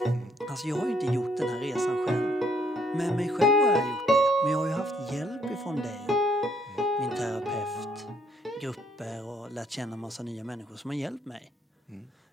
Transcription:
0, 0, Header, 1, 2, 480
1, 0, Start_track
1, 0, Tempo, 668151
1, 43, Time_signature, 12, 3, 24, 8
1, 8633, End_track
2, 0, Start_track
2, 0, Title_t, "Steel-string acoustic guitar"
2, 0, Program_c, 0, 25
2, 36, Note_on_c, 0, 47, 73
2, 290, Note_on_c, 0, 71, 46
2, 473, Note_off_c, 0, 47, 0
2, 537, Note_on_c, 0, 66, 41
2, 770, Note_on_c, 0, 47, 75
2, 1015, Note_off_c, 0, 71, 0
2, 1017, Note_on_c, 0, 71, 44
2, 1200, Note_off_c, 0, 47, 0
2, 1250, Note_off_c, 0, 66, 0
2, 1258, Note_on_c, 0, 66, 47
2, 1490, Note_on_c, 0, 47, 87
2, 1494, Note_on_c, 0, 63, 55
2, 1731, Note_off_c, 0, 71, 0
2, 1734, Note_on_c, 0, 71, 56
2, 1921, Note_off_c, 0, 47, 0
2, 1973, Note_off_c, 0, 66, 0
2, 1981, Note_on_c, 0, 66, 45
2, 2219, Note_on_c, 0, 47, 76
2, 2449, Note_off_c, 0, 66, 0
2, 2452, Note_on_c, 0, 68, 111
2, 2646, Note_off_c, 0, 47, 0
2, 2690, Note_off_c, 0, 68, 0
2, 2692, Note_off_c, 0, 71, 0
2, 2695, Note_on_c, 0, 71, 89
2, 2903, Note_off_c, 0, 63, 0
2, 2930, Note_off_c, 0, 71, 0
2, 2933, Note_on_c, 0, 73, 118
2, 2936, Note_on_c, 0, 40, 74
2, 3364, Note_off_c, 0, 40, 0
2, 3420, Note_on_c, 0, 59, 48
2, 3655, Note_on_c, 0, 40, 70
2, 3898, Note_off_c, 0, 59, 0
2, 3901, Note_on_c, 0, 59, 50
2, 4084, Note_off_c, 0, 40, 0
2, 4141, Note_off_c, 0, 59, 0
2, 4144, Note_on_c, 0, 59, 52
2, 4371, Note_off_c, 0, 59, 0
2, 4371, Note_off_c, 0, 73, 0
2, 4374, Note_on_c, 0, 40, 86
2, 4374, Note_on_c, 0, 68, 86
2, 4610, Note_off_c, 0, 68, 0
2, 4619, Note_on_c, 0, 71, 85
2, 4803, Note_off_c, 0, 40, 0
2, 4854, Note_off_c, 0, 71, 0
2, 4871, Note_on_c, 0, 68, 95
2, 5085, Note_on_c, 0, 42, 67
2, 5099, Note_off_c, 0, 68, 0
2, 5107, Note_on_c, 0, 66, 98
2, 5326, Note_off_c, 0, 42, 0
2, 5330, Note_on_c, 0, 44, 66
2, 5338, Note_off_c, 0, 66, 0
2, 5356, Note_on_c, 0, 68, 106
2, 5569, Note_off_c, 0, 44, 0
2, 5569, Note_on_c, 0, 45, 64
2, 5801, Note_on_c, 0, 47, 77
2, 5804, Note_on_c, 0, 63, 54
2, 5808, Note_off_c, 0, 45, 0
2, 5822, Note_off_c, 0, 68, 0
2, 6070, Note_on_c, 0, 71, 127
2, 6236, Note_off_c, 0, 47, 0
2, 6298, Note_off_c, 0, 71, 0
2, 6303, Note_on_c, 0, 67, 96
2, 6520, Note_on_c, 0, 47, 73
2, 6534, Note_off_c, 0, 67, 0
2, 6538, Note_on_c, 0, 71, 79
2, 6772, Note_off_c, 0, 71, 0
2, 6791, Note_on_c, 0, 71, 81
2, 6954, Note_off_c, 0, 47, 0
2, 7014, Note_on_c, 0, 67, 105
2, 7018, Note_off_c, 0, 71, 0
2, 7241, Note_on_c, 0, 47, 85
2, 7242, Note_on_c, 0, 71, 88
2, 7249, Note_off_c, 0, 67, 0
2, 7482, Note_off_c, 0, 71, 0
2, 7503, Note_on_c, 0, 71, 109
2, 7675, Note_off_c, 0, 47, 0
2, 7712, Note_off_c, 0, 63, 0
2, 7720, Note_on_c, 0, 63, 44
2, 7945, Note_on_c, 0, 47, 80
2, 8180, Note_off_c, 0, 63, 0
2, 8189, Note_on_c, 0, 63, 47
2, 8385, Note_off_c, 0, 47, 0
2, 8437, Note_off_c, 0, 71, 0
2, 8445, Note_on_c, 0, 71, 52
2, 8633, Note_off_c, 0, 63, 0
2, 8633, Note_off_c, 0, 71, 0
2, 8633, End_track
0, 0, End_of_file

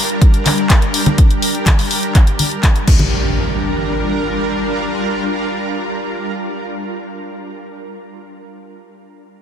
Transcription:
0, 0, Header, 1, 4, 480
1, 0, Start_track
1, 0, Key_signature, -2, "minor"
1, 0, Tempo, 483871
1, 1172, Time_signature, 4, 2, 24, 8
1, 9344, End_track
2, 0, Start_track
2, 0, Title_t, "Ambient pad"
2, 0, Program_c, 0, 92
2, 0, Note_on_c, 0, 55, 81
2, 0, Note_on_c, 0, 62, 76
2, 0, Note_on_c, 0, 67, 70
2, 0, Note_on_c, 0, 70, 88
2, 2812, Note_off_c, 0, 55, 0
2, 2812, Note_off_c, 0, 62, 0
2, 2812, Note_off_c, 0, 70, 0
2, 2816, Note_off_c, 0, 67, 0
2, 2851, Note_on_c, 0, 70, 86
2, 2852, Note_on_c, 0, 55, 80
2, 2852, Note_on_c, 0, 62, 71
2, 2852, Note_on_c, 0, 65, 74
2, 7524, Note_off_c, 0, 70, 0
2, 7525, Note_off_c, 0, 55, 0
2, 7525, Note_off_c, 0, 62, 0
2, 7526, Note_off_c, 0, 65, 0
2, 9344, End_track
3, 0, Start_track
3, 0, Title_t, "Impact"
3, 0, Program_c, 1, 103
3, 2853, Note_on_c, 1, 60, 58
3, 7566, Note_off_c, 1, 60, 0
3, 9344, End_track
4, 0, Start_track
4, 0, Title_t, "Drums"
4, 95, Note_on_c, 9, 42, 37
4, 195, Note_off_c, 9, 42, 0
4, 213, Note_on_c, 9, 36, 119
4, 214, Note_on_c, 9, 42, 79
4, 313, Note_off_c, 9, 36, 0
4, 313, Note_off_c, 9, 42, 0
4, 335, Note_on_c, 9, 42, 35
4, 435, Note_off_c, 9, 42, 0
4, 453, Note_on_c, 9, 39, 59
4, 453, Note_on_c, 9, 46, 105
4, 455, Note_on_c, 9, 63, 70
4, 552, Note_off_c, 9, 39, 0
4, 553, Note_off_c, 9, 46, 0
4, 554, Note_off_c, 9, 63, 0
4, 575, Note_on_c, 9, 42, 35
4, 674, Note_off_c, 9, 42, 0
4, 693, Note_on_c, 9, 36, 98
4, 693, Note_on_c, 9, 39, 113
4, 693, Note_on_c, 9, 42, 90
4, 792, Note_off_c, 9, 39, 0
4, 793, Note_off_c, 9, 36, 0
4, 793, Note_off_c, 9, 42, 0
4, 815, Note_on_c, 9, 42, 35
4, 914, Note_off_c, 9, 42, 0
4, 932, Note_on_c, 9, 46, 103
4, 1032, Note_off_c, 9, 46, 0
4, 1054, Note_on_c, 9, 42, 37
4, 1054, Note_on_c, 9, 63, 94
4, 1153, Note_off_c, 9, 42, 0
4, 1154, Note_off_c, 9, 63, 0
4, 1172, Note_on_c, 9, 42, 83
4, 1173, Note_on_c, 9, 36, 116
4, 1271, Note_off_c, 9, 42, 0
4, 1272, Note_off_c, 9, 36, 0
4, 1295, Note_on_c, 9, 42, 36
4, 1394, Note_off_c, 9, 42, 0
4, 1413, Note_on_c, 9, 46, 99
4, 1512, Note_off_c, 9, 46, 0
4, 1535, Note_on_c, 9, 42, 33
4, 1634, Note_off_c, 9, 42, 0
4, 1646, Note_on_c, 9, 63, 88
4, 1653, Note_on_c, 9, 36, 101
4, 1653, Note_on_c, 9, 39, 107
4, 1653, Note_on_c, 9, 42, 83
4, 1745, Note_off_c, 9, 63, 0
4, 1752, Note_off_c, 9, 36, 0
4, 1752, Note_off_c, 9, 39, 0
4, 1752, Note_off_c, 9, 42, 0
4, 1775, Note_on_c, 9, 46, 59
4, 1874, Note_off_c, 9, 46, 0
4, 1892, Note_on_c, 9, 46, 101
4, 1991, Note_off_c, 9, 46, 0
4, 2014, Note_on_c, 9, 42, 36
4, 2113, Note_off_c, 9, 42, 0
4, 2132, Note_on_c, 9, 39, 53
4, 2133, Note_on_c, 9, 36, 116
4, 2133, Note_on_c, 9, 42, 76
4, 2231, Note_off_c, 9, 39, 0
4, 2232, Note_off_c, 9, 36, 0
4, 2232, Note_off_c, 9, 42, 0
4, 2254, Note_on_c, 9, 42, 35
4, 2353, Note_off_c, 9, 42, 0
4, 2372, Note_on_c, 9, 46, 99
4, 2375, Note_on_c, 9, 63, 60
4, 2471, Note_off_c, 9, 46, 0
4, 2474, Note_off_c, 9, 63, 0
4, 2494, Note_on_c, 9, 42, 35
4, 2593, Note_off_c, 9, 42, 0
4, 2613, Note_on_c, 9, 36, 97
4, 2613, Note_on_c, 9, 39, 107
4, 2613, Note_on_c, 9, 42, 84
4, 2712, Note_off_c, 9, 36, 0
4, 2712, Note_off_c, 9, 39, 0
4, 2712, Note_off_c, 9, 42, 0
4, 2734, Note_on_c, 9, 42, 33
4, 2833, Note_off_c, 9, 42, 0
4, 2852, Note_on_c, 9, 36, 101
4, 2852, Note_on_c, 9, 49, 76
4, 2951, Note_off_c, 9, 49, 0
4, 2952, Note_off_c, 9, 36, 0
4, 2969, Note_on_c, 9, 63, 89
4, 3069, Note_off_c, 9, 63, 0
4, 9344, End_track
0, 0, End_of_file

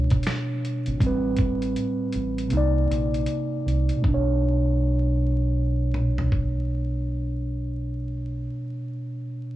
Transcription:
0, 0, Header, 1, 4, 480
1, 0, Start_track
1, 0, Tempo, 759494
1, 635, Time_signature, 4, 2, 24, 8
1, 6039, End_track
2, 0, Start_track
2, 0, Title_t, "Tine electric piano"
2, 0, Program_c, 0, 4
2, 0, Control_c, 0, 64, 127
2, 0, Note_on_c, 0, 47, 72
2, 0, Note_on_c, 0, 57, 69
2, 0, Note_on_c, 0, 62, 67
2, 0, Note_on_c, 0, 73, 74
2, 598, Note_off_c, 0, 47, 0
2, 608, Note_off_c, 0, 57, 0
2, 617, Note_off_c, 0, 62, 0
2, 617, Note_on_c, 0, 45, 70
2, 627, Note_off_c, 0, 73, 0
2, 635, Note_on_c, 0, 55, 76
2, 643, Control_c, 0, 64, 0
2, 654, Note_on_c, 0, 60, 67
2, 673, Note_on_c, 0, 71, 80
2, 755, Control_c, 0, 64, 127
2, 1567, Note_off_c, 0, 45, 0
2, 1568, Note_on_c, 0, 48, 74
2, 1576, Note_off_c, 0, 55, 0
2, 1586, Note_off_c, 0, 60, 0
2, 1587, Note_on_c, 0, 58, 61
2, 1595, Note_off_c, 0, 71, 0
2, 1603, Control_c, 0, 64, 0
2, 1605, Note_on_c, 0, 63, 67
2, 1624, Note_on_c, 0, 74, 80
2, 1694, Control_c, 0, 64, 127
2, 2504, Note_on_c, 0, 47, 71
2, 2522, Note_off_c, 0, 48, 0
2, 2532, Note_off_c, 0, 58, 0
2, 2541, Note_off_c, 0, 63, 0
2, 2541, Note_on_c, 0, 57, 64
2, 2551, Note_off_c, 0, 74, 0
2, 2565, Control_c, 0, 64, 0
2, 2580, Note_on_c, 0, 62, 63
2, 2616, Note_on_c, 0, 73, 80
2, 2661, Control_c, 0, 64, 127
2, 5294, Note_off_c, 0, 47, 0
2, 5331, Note_off_c, 0, 57, 0
2, 5370, Note_off_c, 0, 62, 0
2, 5406, Note_off_c, 0, 73, 0
2, 6039, End_track
3, 0, Start_track
3, 0, Title_t, "Fingered electric bass"
3, 0, Program_c, 1, 33
3, 550, Note_on_c, 1, 32, 85
3, 630, Note_off_c, 1, 32, 0
3, 636, Note_on_c, 1, 33, 101
3, 859, Note_off_c, 1, 33, 0
3, 876, Note_on_c, 1, 33, 88
3, 1099, Note_off_c, 1, 33, 0
3, 1358, Note_on_c, 1, 33, 77
3, 1580, Note_off_c, 1, 33, 0
3, 1595, Note_on_c, 1, 36, 80
3, 1819, Note_off_c, 1, 36, 0
3, 1836, Note_on_c, 1, 34, 78
3, 2059, Note_off_c, 1, 34, 0
3, 2315, Note_on_c, 1, 36, 73
3, 2458, Note_off_c, 1, 36, 0
3, 2555, Note_on_c, 1, 35, 83
3, 5345, Note_off_c, 1, 35, 0
3, 6039, End_track
4, 0, Start_track
4, 0, Title_t, "Drums"
4, 66, Note_on_c, 9, 42, 51
4, 73, Note_on_c, 9, 36, 92
4, 129, Note_off_c, 9, 42, 0
4, 136, Note_off_c, 9, 36, 0
4, 145, Note_on_c, 9, 42, 72
4, 169, Note_on_c, 9, 38, 112
4, 170, Note_on_c, 9, 26, 85
4, 209, Note_off_c, 9, 42, 0
4, 232, Note_off_c, 9, 38, 0
4, 233, Note_off_c, 9, 26, 0
4, 409, Note_on_c, 9, 42, 50
4, 472, Note_off_c, 9, 42, 0
4, 543, Note_on_c, 9, 42, 50
4, 606, Note_off_c, 9, 42, 0
4, 635, Note_on_c, 9, 36, 115
4, 641, Note_on_c, 9, 42, 82
4, 698, Note_off_c, 9, 36, 0
4, 705, Note_off_c, 9, 42, 0
4, 863, Note_on_c, 9, 42, 57
4, 876, Note_on_c, 9, 36, 71
4, 926, Note_off_c, 9, 42, 0
4, 939, Note_off_c, 9, 36, 0
4, 1024, Note_on_c, 9, 42, 51
4, 1087, Note_off_c, 9, 42, 0
4, 1114, Note_on_c, 9, 42, 81
4, 1177, Note_off_c, 9, 42, 0
4, 1343, Note_on_c, 9, 42, 68
4, 1406, Note_off_c, 9, 42, 0
4, 1505, Note_on_c, 9, 42, 47
4, 1569, Note_off_c, 9, 42, 0
4, 1581, Note_on_c, 9, 42, 71
4, 1644, Note_off_c, 9, 42, 0
4, 1842, Note_on_c, 9, 42, 58
4, 1905, Note_off_c, 9, 42, 0
4, 1987, Note_on_c, 9, 42, 44
4, 2050, Note_off_c, 9, 42, 0
4, 2063, Note_on_c, 9, 42, 68
4, 2126, Note_off_c, 9, 42, 0
4, 2326, Note_on_c, 9, 42, 45
4, 2389, Note_off_c, 9, 42, 0
4, 2459, Note_on_c, 9, 42, 45
4, 2522, Note_off_c, 9, 42, 0
4, 2553, Note_on_c, 9, 36, 94
4, 2616, Note_off_c, 9, 36, 0
4, 3755, Note_on_c, 9, 47, 57
4, 3818, Note_off_c, 9, 47, 0
4, 3907, Note_on_c, 9, 43, 66
4, 3970, Note_off_c, 9, 43, 0
4, 3994, Note_on_c, 9, 36, 76
4, 4057, Note_off_c, 9, 36, 0
4, 6039, End_track
0, 0, End_of_file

